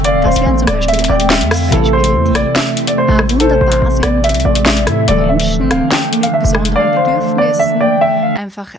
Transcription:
<<
  \new Staff \with { instrumentName = "Soft synth lead" } { \time 4/4 \key d \dorian \tempo 4 = 143 f''4 r4. g''4 f''8 | r1 | c''4 r2 d''8 e''8 | r1 |
f''4 r4. g''4 f''8 | }
  \new Staff \with { instrumentName = "Grand piano" } { \time 4/4 \key d \dorian d''8 c''4 d''8 e''8 d''8 e''4 | a'8 c''4 d''8 e''8. d''16 c''8 r8 | a'8 c''4 d''8 e''8 d''8 e''4 | d''8 e''4 f''8 g''8. f''16 e''8 r8 |
d''8 c''4 d''8 e''8 d''8 e''4 | }
  \new Staff \with { instrumentName = "Ambient pad" } { \time 4/4 \key d \dorian << { c'1~ | c'1~ | c'1 | d'1~ |
d'1 | } \\ { <d a>1 | <c a>1~ | <c a>1 | <d a>1~ |
<d a>1 | } >> }
  \new Staff \with { instrumentName = "Synth keys" } { \clef bass \time 4/4 \key d \dorian <d e f a a'>1 | <c e a e' a'>1~ | <c e a e' a'>2.~ <c e a e' a'>8 <c e a e' a'>8 | <d e f a a'>1~ |
<d e f a a'>1 | }
  \new Staff \with { instrumentName = "808-style bass" } { \clef bass \time 4/4 \key d \dorian f,,16 c,,16 d,,16 d,,16 a,,8 d,,4 d,,8. f,8. | a,,4 e,16. a,,16. r4. a,,8.~ | a,,8 a,,8 a,,8 a,,8. c,16 a,,4 a,8 | d,,4~ d,,16 a,,16 d,,16 r4. f,,8. |
r1 | }
  \new DrumStaff \with { instrumentName = "Drums" } \drummode { \time 4/4 hh8. hh16 r8 <hh ss>8 hh32 hh32 hh32 hh16. hh16 <hc sn>16 hh16 <hho ss>8 | hh8. hh16 r8 <hh ss>8 <hc hh sn>8 hh16 hh16 r8 ss16 hh16 | hh8. hh16 r8 <hh ss>8 hh32 hh32 hh32 hh16. hh16 <hc sn>16 hh16 <hh ss>8 | hh8. hh16 r8 <hh ss>8 <hc hh sn>8 hh16 hh16 r8 ss16 hh16 |
r4 r4 r4 r4 | }
>>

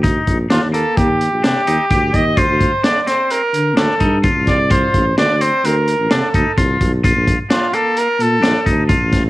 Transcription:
<<
  \new Staff \with { instrumentName = "Trumpet" } { \time 5/4 \key d \phrygian \tempo 4 = 129 r4 f'8 a'8 g'4 g'4. ees''8 | c''4 d''16. d''32 c''8 bes'4 a'4 r8 d''8 | c''4 d''8 c''8 bes'4 a'4 r4 | r4 f'8 a'8 bes'8 a'4 r4. | }
  \new Staff \with { instrumentName = "Clean electric guitar" } { \time 5/4 \key d \phrygian ees'4 d'8 bes4 r8 d'8 ees'8 g'4 | f'4 d'8 c'4 r8 d'8 ees'8 f'4 | f'4 d'8 c'4 r8 d'8 ees'8 f'4 | f'4 d'8 bes4 r8 d'8 ees'8 f'4 | }
  \new Staff \with { instrumentName = "Tuba" } { \clef bass \time 5/4 \key d \phrygian d,8 bes,,8 ees,16 ees,8 r16 ees,8. bes,,16 c16 r16 ees,16 r16 d,8 ees,8 | d,16 d,8 r4. r16 d8 d,16 r16 g,8. c,8.~ | c,8 a,,8 d,16 d,8 r16 d,8. a,,16 c16 r16 d,16 r16 c,8 ces,8 | bes,,16 bes,,8 r4. r16 bes,8 bes,,16 r16 d,8. a,,8. | }
  \new DrumStaff \with { instrumentName = "Drums" } \drummode { \time 5/4 <hh bd>8 <hh bd>8 <hh sn>8 hh8 <hh bd>8 hh8 <hh sn>8 hh8 <hh bd>8 <hh bd>8 | <hh bd>8 <hh bd>8 <hh sn>8 <hh sn>8 hh8 hh8 <hh sn>8 <hh bd>8 <hh bd>8 <hh bd sn>8 | <hh bd>8 <hh bd>8 <hh sn>8 hh8 hh8 hh8 <hh sn>8 <hh bd>8 <hh bd>8 <hh bd>8 | <hh bd>8 <hh bd>8 <hh sn>8 hh8 hh8 hh8 <hh sn>8 <hh bd>8 <hh bd>8 <hh bd sn>8 | }
>>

